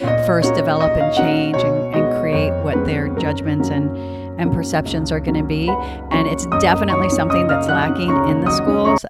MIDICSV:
0, 0, Header, 1, 2, 480
1, 0, Start_track
1, 0, Key_signature, 6, "major"
1, 0, Tempo, 730816
1, 60, Time_signature, 4, 2, 24, 8
1, 1020, Tempo, 779221
1, 1500, Tempo, 836820
1, 3900, Tempo, 771208
1, 5433, End_track
2, 0, Start_track
2, 0, Title_t, "Grand piano"
2, 0, Program_c, 0, 0
2, 0, Control_c, 0, 64, 127
2, 0, Note_on_c, 0, 49, 38
2, 0, Note_on_c, 0, 59, 37
2, 0, Note_on_c, 0, 61, 37
2, 0, Note_on_c, 0, 65, 44
2, 0, Note_on_c, 0, 71, 73
2, 0, Note_on_c, 0, 73, 76
2, 22, Note_on_c, 0, 46, 49
2, 49, Note_on_c, 0, 75, 77
2, 70, Control_c, 0, 64, 0
2, 73, Note_off_c, 0, 65, 0
2, 74, Note_off_c, 0, 49, 0
2, 75, Note_off_c, 0, 71, 0
2, 77, Note_off_c, 0, 73, 0
2, 78, Note_off_c, 0, 59, 0
2, 78, Note_off_c, 0, 61, 0
2, 173, Control_c, 0, 64, 127
2, 275, Note_off_c, 0, 46, 0
2, 277, Note_on_c, 0, 73, 75
2, 284, Note_on_c, 0, 58, 40
2, 287, Note_on_c, 0, 61, 42
2, 292, Note_on_c, 0, 66, 44
2, 297, Note_off_c, 0, 75, 0
2, 527, Note_off_c, 0, 73, 0
2, 529, Note_on_c, 0, 75, 84
2, 652, Note_off_c, 0, 75, 0
2, 660, Note_on_c, 0, 77, 64
2, 741, Note_off_c, 0, 58, 0
2, 743, Note_off_c, 0, 61, 0
2, 745, Note_off_c, 0, 66, 0
2, 767, Note_on_c, 0, 78, 75
2, 771, Note_on_c, 0, 58, 37
2, 775, Note_on_c, 0, 66, 40
2, 778, Note_off_c, 0, 77, 0
2, 780, Note_on_c, 0, 61, 39
2, 992, Note_off_c, 0, 58, 0
2, 994, Note_off_c, 0, 66, 0
2, 997, Note_off_c, 0, 61, 0
2, 1008, Note_on_c, 0, 73, 80
2, 1014, Note_off_c, 0, 78, 0
2, 1023, Note_on_c, 0, 47, 50
2, 1031, Control_c, 0, 64, 0
2, 1125, Control_c, 0, 64, 127
2, 1250, Note_off_c, 0, 47, 0
2, 1250, Note_off_c, 0, 73, 0
2, 1256, Note_on_c, 0, 75, 66
2, 1264, Note_on_c, 0, 56, 34
2, 1267, Note_on_c, 0, 59, 34
2, 1270, Note_on_c, 0, 66, 40
2, 1480, Note_off_c, 0, 56, 0
2, 1482, Note_off_c, 0, 59, 0
2, 1483, Note_off_c, 0, 66, 0
2, 1496, Note_on_c, 0, 73, 65
2, 1500, Note_off_c, 0, 75, 0
2, 1504, Note_on_c, 0, 41, 45
2, 1509, Control_c, 0, 64, 0
2, 1624, Control_c, 0, 64, 127
2, 1728, Note_on_c, 0, 71, 61
2, 1731, Note_off_c, 0, 41, 0
2, 1733, Note_off_c, 0, 73, 0
2, 1738, Note_on_c, 0, 56, 30
2, 1739, Note_on_c, 0, 59, 31
2, 1740, Note_on_c, 0, 61, 33
2, 1958, Note_off_c, 0, 56, 0
2, 1958, Note_off_c, 0, 59, 0
2, 1959, Note_off_c, 0, 61, 0
2, 1976, Note_off_c, 0, 71, 0
2, 1979, Note_on_c, 0, 70, 52
2, 1984, Note_on_c, 0, 42, 40
2, 1992, Control_c, 0, 64, 0
2, 2110, Control_c, 0, 64, 127
2, 2222, Note_off_c, 0, 42, 0
2, 2225, Note_on_c, 0, 61, 36
2, 2226, Note_on_c, 0, 54, 28
2, 2230, Note_on_c, 0, 58, 30
2, 2682, Note_off_c, 0, 61, 0
2, 2683, Note_off_c, 0, 54, 0
2, 2685, Note_off_c, 0, 58, 0
2, 2713, Note_on_c, 0, 54, 25
2, 2715, Note_on_c, 0, 58, 29
2, 2716, Note_on_c, 0, 61, 30
2, 2925, Note_off_c, 0, 54, 0
2, 2926, Note_off_c, 0, 58, 0
2, 2926, Note_off_c, 0, 61, 0
2, 2948, Note_on_c, 0, 37, 33
2, 3179, Note_off_c, 0, 37, 0
2, 3186, Note_on_c, 0, 54, 27
2, 3192, Note_on_c, 0, 58, 25
2, 3193, Note_on_c, 0, 61, 29
2, 3417, Note_on_c, 0, 83, 52
2, 3420, Note_on_c, 0, 71, 44
2, 3421, Note_on_c, 0, 78, 43
2, 3423, Note_off_c, 0, 70, 0
2, 3641, Note_off_c, 0, 54, 0
2, 3644, Note_off_c, 0, 58, 0
2, 3645, Note_off_c, 0, 61, 0
2, 3645, Note_off_c, 0, 71, 0
2, 3646, Note_off_c, 0, 78, 0
2, 3661, Note_off_c, 0, 83, 0
2, 3667, Note_on_c, 0, 85, 57
2, 3672, Note_on_c, 0, 54, 28
2, 3680, Note_on_c, 0, 73, 45
2, 3681, Note_on_c, 0, 58, 27
2, 3683, Note_on_c, 0, 61, 30
2, 3882, Note_off_c, 0, 54, 0
2, 3887, Note_off_c, 0, 58, 0
2, 3888, Note_off_c, 0, 61, 0
2, 3893, Note_off_c, 0, 73, 0
2, 3901, Note_on_c, 0, 87, 68
2, 3903, Note_off_c, 0, 85, 0
2, 3906, Note_on_c, 0, 42, 43
2, 3908, Note_on_c, 0, 75, 55
2, 3911, Control_c, 0, 64, 0
2, 4006, Control_c, 0, 64, 127
2, 4034, Note_on_c, 0, 58, 36
2, 4134, Note_off_c, 0, 75, 0
2, 4138, Note_on_c, 0, 85, 78
2, 4147, Note_off_c, 0, 87, 0
2, 4154, Note_on_c, 0, 54, 36
2, 4154, Note_on_c, 0, 73, 61
2, 4224, Note_off_c, 0, 58, 0
2, 4277, Note_on_c, 0, 61, 38
2, 4343, Note_off_c, 0, 54, 0
2, 4374, Note_off_c, 0, 73, 0
2, 4383, Note_off_c, 0, 85, 0
2, 4388, Note_on_c, 0, 87, 72
2, 4392, Note_on_c, 0, 75, 52
2, 4393, Note_on_c, 0, 49, 39
2, 4463, Note_off_c, 0, 61, 0
2, 4501, Note_off_c, 0, 75, 0
2, 4507, Note_off_c, 0, 87, 0
2, 4507, Note_on_c, 0, 89, 67
2, 4510, Note_on_c, 0, 58, 29
2, 4517, Note_on_c, 0, 77, 48
2, 4581, Note_off_c, 0, 49, 0
2, 4624, Note_off_c, 0, 77, 0
2, 4627, Note_off_c, 0, 89, 0
2, 4628, Note_on_c, 0, 90, 77
2, 4636, Note_on_c, 0, 54, 35
2, 4637, Note_on_c, 0, 78, 53
2, 4701, Note_off_c, 0, 58, 0
2, 4756, Note_on_c, 0, 61, 33
2, 4825, Note_off_c, 0, 54, 0
2, 4847, Note_off_c, 0, 42, 0
2, 4858, Note_off_c, 0, 78, 0
2, 4870, Note_off_c, 0, 90, 0
2, 4874, Note_on_c, 0, 85, 75
2, 4883, Note_on_c, 0, 49, 41
2, 4884, Note_on_c, 0, 73, 55
2, 4884, Note_on_c, 0, 82, 58
2, 4946, Note_off_c, 0, 61, 0
2, 5004, Note_on_c, 0, 58, 42
2, 5069, Note_off_c, 0, 49, 0
2, 5100, Note_off_c, 0, 73, 0
2, 5100, Note_off_c, 0, 82, 0
2, 5112, Note_off_c, 0, 85, 0
2, 5112, Note_on_c, 0, 87, 73
2, 5115, Note_on_c, 0, 54, 36
2, 5120, Note_on_c, 0, 75, 51
2, 5187, Note_off_c, 0, 58, 0
2, 5245, Note_on_c, 0, 61, 46
2, 5300, Note_off_c, 0, 54, 0
2, 5333, Note_off_c, 0, 75, 0
2, 5345, Note_off_c, 0, 87, 0
2, 5351, Note_on_c, 0, 85, 78
2, 5358, Note_on_c, 0, 82, 58
2, 5360, Note_on_c, 0, 73, 62
2, 5363, Note_on_c, 0, 49, 47
2, 5422, Note_off_c, 0, 61, 0
2, 5433, Note_off_c, 0, 49, 0
2, 5433, Note_off_c, 0, 73, 0
2, 5433, Note_off_c, 0, 82, 0
2, 5433, Note_off_c, 0, 85, 0
2, 5433, End_track
0, 0, End_of_file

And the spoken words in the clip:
first develop and change and and create what their judgments and and perceptions are going to be. And it's definitely something that's lacking in the schools.